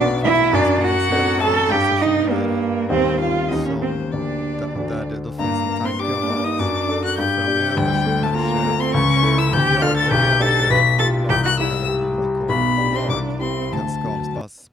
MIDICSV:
0, 0, Header, 1, 4, 480
1, 0, Start_track
1, 0, Key_signature, -2, "minor"
1, 0, Tempo, 591716
1, 432, Time_signature, 2, 2, 24, 8
1, 2355, Tempo, 617920
1, 4755, Tempo, 589971
1, 8111, Key_signature, 1, "major"
1, 10035, Tempo, 625652
1, 11515, End_track
2, 0, Start_track
2, 0, Title_t, "Violin"
2, 0, Program_c, 0, 40
2, 0, Note_on_c, 0, 74, 110
2, 186, Note_off_c, 0, 74, 0
2, 191, Note_on_c, 0, 76, 119
2, 426, Note_off_c, 0, 76, 0
2, 434, Note_on_c, 0, 74, 99
2, 658, Note_off_c, 0, 74, 0
2, 663, Note_on_c, 0, 78, 127
2, 1141, Note_on_c, 0, 81, 114
2, 1153, Note_off_c, 0, 78, 0
2, 1376, Note_on_c, 0, 79, 110
2, 1388, Note_off_c, 0, 81, 0
2, 1613, Note_off_c, 0, 79, 0
2, 1617, Note_on_c, 0, 75, 97
2, 1855, Note_on_c, 0, 70, 81
2, 1867, Note_off_c, 0, 75, 0
2, 2348, Note_on_c, 0, 72, 93
2, 2360, Note_off_c, 0, 70, 0
2, 2575, Note_on_c, 0, 77, 87
2, 2586, Note_off_c, 0, 72, 0
2, 2808, Note_on_c, 0, 75, 74
2, 2820, Note_off_c, 0, 77, 0
2, 2926, Note_off_c, 0, 75, 0
2, 2931, Note_on_c, 0, 73, 66
2, 2983, Note_off_c, 0, 73, 0
2, 3058, Note_on_c, 0, 72, 83
2, 3303, Note_on_c, 0, 74, 66
2, 3314, Note_off_c, 0, 72, 0
2, 4040, Note_off_c, 0, 74, 0
2, 4288, Note_on_c, 0, 82, 99
2, 4647, Note_on_c, 0, 84, 94
2, 4659, Note_off_c, 0, 82, 0
2, 4755, Note_on_c, 0, 86, 106
2, 4768, Note_off_c, 0, 84, 0
2, 5120, Note_on_c, 0, 87, 102
2, 5132, Note_off_c, 0, 86, 0
2, 5245, Note_on_c, 0, 86, 106
2, 5257, Note_off_c, 0, 87, 0
2, 5605, Note_off_c, 0, 86, 0
2, 5615, Note_on_c, 0, 90, 97
2, 5716, Note_off_c, 0, 90, 0
2, 5721, Note_on_c, 0, 91, 112
2, 6205, Note_on_c, 0, 79, 118
2, 6217, Note_off_c, 0, 91, 0
2, 6572, Note_on_c, 0, 81, 101
2, 6585, Note_off_c, 0, 79, 0
2, 6669, Note_on_c, 0, 82, 117
2, 6682, Note_off_c, 0, 81, 0
2, 7043, Note_on_c, 0, 84, 115
2, 7055, Note_off_c, 0, 82, 0
2, 7151, Note_off_c, 0, 84, 0
2, 7156, Note_on_c, 0, 85, 127
2, 7518, Note_on_c, 0, 88, 120
2, 7530, Note_off_c, 0, 85, 0
2, 7634, Note_on_c, 0, 91, 127
2, 7646, Note_off_c, 0, 88, 0
2, 7866, Note_on_c, 0, 89, 119
2, 7878, Note_off_c, 0, 91, 0
2, 7984, Note_off_c, 0, 89, 0
2, 7989, Note_on_c, 0, 93, 120
2, 8104, Note_off_c, 0, 93, 0
2, 8108, Note_on_c, 0, 91, 127
2, 8352, Note_on_c, 0, 93, 127
2, 8364, Note_off_c, 0, 91, 0
2, 8592, Note_on_c, 0, 95, 124
2, 8604, Note_off_c, 0, 93, 0
2, 8815, Note_off_c, 0, 95, 0
2, 8820, Note_on_c, 0, 93, 127
2, 8885, Note_off_c, 0, 93, 0
2, 9072, Note_on_c, 0, 91, 120
2, 9187, Note_off_c, 0, 91, 0
2, 9200, Note_on_c, 0, 90, 115
2, 9308, Note_off_c, 0, 90, 0
2, 9313, Note_on_c, 0, 88, 112
2, 9547, Note_off_c, 0, 88, 0
2, 10039, Note_on_c, 0, 83, 113
2, 10400, Note_on_c, 0, 84, 97
2, 10411, Note_off_c, 0, 83, 0
2, 10502, Note_off_c, 0, 84, 0
2, 10506, Note_on_c, 0, 86, 94
2, 10568, Note_off_c, 0, 86, 0
2, 10746, Note_on_c, 0, 84, 87
2, 10988, Note_on_c, 0, 81, 75
2, 11000, Note_off_c, 0, 84, 0
2, 11515, Note_off_c, 0, 81, 0
2, 11515, End_track
3, 0, Start_track
3, 0, Title_t, "Cello"
3, 0, Program_c, 1, 42
3, 195, Note_on_c, 1, 64, 127
3, 440, Note_on_c, 1, 62, 114
3, 453, Note_off_c, 1, 64, 0
3, 683, Note_on_c, 1, 66, 122
3, 695, Note_off_c, 1, 62, 0
3, 1152, Note_off_c, 1, 66, 0
3, 1161, Note_on_c, 1, 69, 127
3, 1393, Note_on_c, 1, 67, 127
3, 1405, Note_off_c, 1, 69, 0
3, 1632, Note_on_c, 1, 63, 113
3, 1644, Note_off_c, 1, 67, 0
3, 1870, Note_on_c, 1, 58, 92
3, 1882, Note_off_c, 1, 63, 0
3, 2353, Note_off_c, 1, 58, 0
3, 2358, Note_on_c, 1, 60, 112
3, 2585, Note_off_c, 1, 60, 0
3, 2590, Note_on_c, 1, 65, 92
3, 2836, Note_on_c, 1, 63, 81
3, 2847, Note_off_c, 1, 65, 0
3, 2947, Note_off_c, 1, 63, 0
3, 2951, Note_on_c, 1, 61, 85
3, 2999, Note_off_c, 1, 61, 0
3, 3065, Note_on_c, 1, 60, 84
3, 3128, Note_off_c, 1, 60, 0
3, 3308, Note_on_c, 1, 62, 71
3, 4028, Note_off_c, 1, 62, 0
3, 4287, Note_on_c, 1, 58, 86
3, 4614, Note_off_c, 1, 58, 0
3, 4633, Note_on_c, 1, 60, 84
3, 4681, Note_off_c, 1, 60, 0
3, 4762, Note_on_c, 1, 62, 89
3, 5116, Note_on_c, 1, 63, 82
3, 5128, Note_off_c, 1, 62, 0
3, 5247, Note_on_c, 1, 62, 95
3, 5260, Note_off_c, 1, 63, 0
3, 5596, Note_off_c, 1, 62, 0
3, 5601, Note_on_c, 1, 66, 83
3, 5734, Note_on_c, 1, 67, 95
3, 5746, Note_off_c, 1, 66, 0
3, 6208, Note_off_c, 1, 67, 0
3, 6215, Note_on_c, 1, 55, 99
3, 6570, Note_on_c, 1, 57, 83
3, 6582, Note_off_c, 1, 55, 0
3, 6686, Note_on_c, 1, 58, 96
3, 6698, Note_off_c, 1, 57, 0
3, 7032, Note_off_c, 1, 58, 0
3, 7037, Note_on_c, 1, 60, 94
3, 7150, Note_on_c, 1, 61, 106
3, 7162, Note_off_c, 1, 60, 0
3, 7509, Note_on_c, 1, 64, 92
3, 7522, Note_off_c, 1, 61, 0
3, 7625, Note_off_c, 1, 64, 0
3, 7630, Note_on_c, 1, 67, 120
3, 7871, Note_on_c, 1, 65, 107
3, 7883, Note_off_c, 1, 67, 0
3, 7985, Note_off_c, 1, 65, 0
3, 7990, Note_on_c, 1, 69, 110
3, 8104, Note_on_c, 1, 67, 111
3, 8116, Note_off_c, 1, 69, 0
3, 8353, Note_on_c, 1, 69, 118
3, 8365, Note_off_c, 1, 67, 0
3, 8586, Note_off_c, 1, 69, 0
3, 8591, Note_on_c, 1, 71, 114
3, 8656, Note_off_c, 1, 71, 0
3, 8819, Note_on_c, 1, 69, 114
3, 8884, Note_off_c, 1, 69, 0
3, 9066, Note_on_c, 1, 67, 121
3, 9114, Note_off_c, 1, 67, 0
3, 9195, Note_on_c, 1, 66, 93
3, 9242, Note_off_c, 1, 66, 0
3, 9318, Note_on_c, 1, 64, 91
3, 9383, Note_off_c, 1, 64, 0
3, 10039, Note_on_c, 1, 59, 87
3, 10362, Note_off_c, 1, 59, 0
3, 10383, Note_on_c, 1, 60, 70
3, 10507, Note_on_c, 1, 62, 74
3, 10519, Note_off_c, 1, 60, 0
3, 10755, Note_on_c, 1, 60, 75
3, 10766, Note_off_c, 1, 62, 0
3, 10992, Note_on_c, 1, 57, 66
3, 11003, Note_off_c, 1, 60, 0
3, 11515, Note_off_c, 1, 57, 0
3, 11515, End_track
4, 0, Start_track
4, 0, Title_t, "Grand piano"
4, 0, Program_c, 2, 0
4, 0, Control_c, 2, 64, 127
4, 0, Note_on_c, 2, 35, 91
4, 0, Note_on_c, 2, 59, 76
4, 0, Note_on_c, 2, 62, 64
4, 0, Note_on_c, 2, 66, 78
4, 402, Note_off_c, 2, 59, 0
4, 403, Note_off_c, 2, 62, 0
4, 405, Note_off_c, 2, 66, 0
4, 430, Note_on_c, 2, 42, 106
4, 446, Control_c, 2, 64, 0
4, 451, Note_off_c, 2, 35, 0
4, 584, Control_c, 2, 64, 127
4, 892, Note_off_c, 2, 42, 0
4, 901, Note_on_c, 2, 60, 64
4, 907, Note_on_c, 2, 69, 70
4, 908, Note_on_c, 2, 62, 64
4, 1348, Note_off_c, 2, 60, 0
4, 1352, Note_off_c, 2, 62, 0
4, 1352, Note_off_c, 2, 69, 0
4, 1382, Note_on_c, 2, 43, 93
4, 1401, Control_c, 2, 64, 0
4, 1529, Control_c, 2, 64, 127
4, 1850, Note_off_c, 2, 43, 0
4, 1864, Note_on_c, 2, 58, 56
4, 1866, Note_on_c, 2, 62, 61
4, 1869, Note_on_c, 2, 67, 60
4, 2321, Note_off_c, 2, 58, 0
4, 2322, Note_off_c, 2, 62, 0
4, 2323, Note_off_c, 2, 67, 0
4, 2354, Note_on_c, 2, 39, 84
4, 2355, Note_on_c, 2, 55, 60
4, 2356, Note_on_c, 2, 60, 62
4, 2358, Note_on_c, 2, 67, 60
4, 2369, Control_c, 2, 64, 0
4, 2482, Control_c, 2, 64, 127
4, 2799, Note_off_c, 2, 55, 0
4, 2799, Note_off_c, 2, 60, 0
4, 2800, Note_off_c, 2, 67, 0
4, 2815, Note_off_c, 2, 39, 0
4, 2829, Note_on_c, 2, 39, 66
4, 2831, Note_on_c, 2, 58, 51
4, 2834, Note_on_c, 2, 61, 47
4, 2835, Note_on_c, 2, 67, 48
4, 2846, Control_c, 2, 64, 0
4, 2998, Control_c, 2, 64, 127
4, 3283, Note_off_c, 2, 58, 0
4, 3285, Note_off_c, 2, 61, 0
4, 3285, Note_off_c, 2, 67, 0
4, 3299, Note_off_c, 2, 39, 0
4, 3310, Note_on_c, 2, 38, 55
4, 3310, Note_on_c, 2, 58, 41
4, 3311, Note_on_c, 2, 62, 46
4, 3316, Note_on_c, 2, 67, 44
4, 3329, Control_c, 2, 64, 0
4, 3480, Control_c, 2, 64, 127
4, 3769, Note_off_c, 2, 58, 0
4, 3769, Note_off_c, 2, 62, 0
4, 3772, Note_off_c, 2, 67, 0
4, 3783, Note_off_c, 2, 38, 0
4, 3795, Note_on_c, 2, 38, 61
4, 3797, Note_on_c, 2, 57, 39
4, 3800, Note_on_c, 2, 62, 41
4, 3808, Note_on_c, 2, 66, 38
4, 3817, Control_c, 2, 64, 0
4, 3947, Control_c, 2, 64, 127
4, 4252, Note_off_c, 2, 57, 0
4, 4253, Note_off_c, 2, 62, 0
4, 4257, Note_off_c, 2, 66, 0
4, 4267, Note_off_c, 2, 38, 0
4, 4287, Note_on_c, 2, 43, 79
4, 4300, Control_c, 2, 64, 0
4, 4437, Control_c, 2, 64, 127
4, 4521, Note_on_c, 2, 58, 59
4, 4755, Note_on_c, 2, 67, 60
4, 4900, Note_off_c, 2, 58, 0
4, 5001, Note_on_c, 2, 58, 59
4, 5142, Note_off_c, 2, 67, 0
4, 5210, Note_off_c, 2, 43, 0
4, 5241, Note_off_c, 2, 58, 0
4, 5242, Note_on_c, 2, 42, 83
4, 5253, Control_c, 2, 64, 0
4, 5403, Control_c, 2, 64, 127
4, 5483, Note_on_c, 2, 62, 57
4, 5487, Note_on_c, 2, 69, 67
4, 5700, Note_off_c, 2, 62, 0
4, 5702, Note_off_c, 2, 69, 0
4, 5710, Note_off_c, 2, 42, 0
4, 5721, Note_on_c, 2, 43, 80
4, 5738, Control_c, 2, 64, 0
4, 5866, Control_c, 2, 64, 127
4, 5958, Note_on_c, 2, 62, 60
4, 5961, Note_on_c, 2, 67, 64
4, 6176, Note_off_c, 2, 62, 0
4, 6177, Note_off_c, 2, 67, 0
4, 6187, Note_off_c, 2, 43, 0
4, 6201, Note_on_c, 2, 38, 95
4, 6218, Control_c, 2, 64, 0
4, 6335, Control_c, 2, 64, 127
4, 6433, Note_on_c, 2, 57, 69
4, 6673, Note_on_c, 2, 65, 70
4, 6818, Note_off_c, 2, 57, 0
4, 6913, Note_on_c, 2, 57, 71
4, 7059, Note_off_c, 2, 65, 0
4, 7127, Note_off_c, 2, 38, 0
4, 7154, Note_off_c, 2, 57, 0
4, 7154, Note_on_c, 2, 37, 99
4, 7171, Control_c, 2, 64, 0
4, 7280, Control_c, 2, 64, 127
4, 7389, Note_on_c, 2, 64, 68
4, 7390, Note_on_c, 2, 69, 72
4, 7606, Note_off_c, 2, 64, 0
4, 7606, Note_off_c, 2, 69, 0
4, 7617, Note_off_c, 2, 37, 0
4, 7632, Note_on_c, 2, 38, 84
4, 7646, Control_c, 2, 64, 0
4, 7780, Control_c, 2, 64, 127
4, 7867, Note_on_c, 2, 62, 78
4, 7868, Note_on_c, 2, 69, 86
4, 8084, Note_off_c, 2, 62, 0
4, 8084, Note_off_c, 2, 69, 0
4, 8096, Note_off_c, 2, 38, 0
4, 8104, Note_on_c, 2, 35, 106
4, 8125, Control_c, 2, 64, 0
4, 8266, Control_c, 2, 64, 127
4, 8341, Note_on_c, 2, 62, 68
4, 8344, Note_on_c, 2, 67, 73
4, 8558, Note_off_c, 2, 62, 0
4, 8560, Note_off_c, 2, 67, 0
4, 8568, Note_off_c, 2, 35, 0
4, 8585, Note_on_c, 2, 35, 92
4, 8601, Control_c, 2, 64, 0
4, 8716, Control_c, 2, 64, 127
4, 8817, Note_on_c, 2, 65, 65
4, 8825, Note_on_c, 2, 67, 68
4, 9038, Note_off_c, 2, 65, 0
4, 9042, Note_off_c, 2, 67, 0
4, 9052, Note_off_c, 2, 35, 0
4, 9065, Note_on_c, 2, 36, 91
4, 9081, Control_c, 2, 64, 0
4, 9204, Control_c, 2, 64, 127
4, 9312, Note_on_c, 2, 55, 65
4, 9546, Note_on_c, 2, 67, 71
4, 9696, Note_off_c, 2, 55, 0
4, 9791, Note_on_c, 2, 55, 63
4, 9934, Note_off_c, 2, 67, 0
4, 10003, Note_off_c, 2, 36, 0
4, 10033, Note_off_c, 2, 55, 0
4, 10042, Note_on_c, 2, 35, 85
4, 10049, Control_c, 2, 64, 0
4, 10188, Control_c, 2, 64, 127
4, 10261, Note_on_c, 2, 62, 53
4, 10263, Note_on_c, 2, 67, 61
4, 10476, Note_off_c, 2, 62, 0
4, 10477, Note_off_c, 2, 67, 0
4, 10492, Note_off_c, 2, 35, 0
4, 10495, Note_on_c, 2, 36, 64
4, 10517, Control_c, 2, 64, 0
4, 10670, Control_c, 2, 64, 127
4, 10732, Note_on_c, 2, 64, 51
4, 10736, Note_on_c, 2, 67, 51
4, 10956, Note_off_c, 2, 64, 0
4, 10958, Note_off_c, 2, 67, 0
4, 10968, Note_off_c, 2, 36, 0
4, 10986, Note_on_c, 2, 38, 56
4, 11000, Control_c, 2, 64, 0
4, 11144, Control_c, 2, 64, 127
4, 11229, Note_on_c, 2, 54, 45
4, 11479, Note_on_c, 2, 62, 49
4, 11515, Note_off_c, 2, 38, 0
4, 11515, Note_off_c, 2, 54, 0
4, 11515, Note_off_c, 2, 62, 0
4, 11515, End_track
0, 0, End_of_file